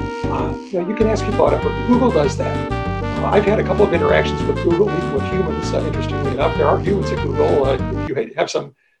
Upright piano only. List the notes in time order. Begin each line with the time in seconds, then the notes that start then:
0.24 A#3 D4 G4
0.39 A#3 D4 G4
1.16 A#3 D4 G4
1.31 A#3 D4 G4
1.78 A#3 D4 F#4
1.93 A#3 D4 G4
2.39 A#3 D4 G4
2.54 A#3 D4 G4
3.01 A#3 D4 A#4
3.16 A#3 D4 G4
3.62 A3 D4 F#4
3.77 A3 D4 F#4
4.24 A3 D4 F#4
4.40 A3 D4 F#4
4.86 A3 D4 F#4
5.01 A3 D4 F#4
5.48 A3 D4 F#4
5.63 A3 D4 F#4
6.09 A#3 D4 G4
6.25 A#3 D4 G4
6.71 A#3 D4 G4
6.86 A#3 D4 G4
7.32 A#3 D4 G4
7.48 A#3 D4 G4
7.94 A#3 D4 G4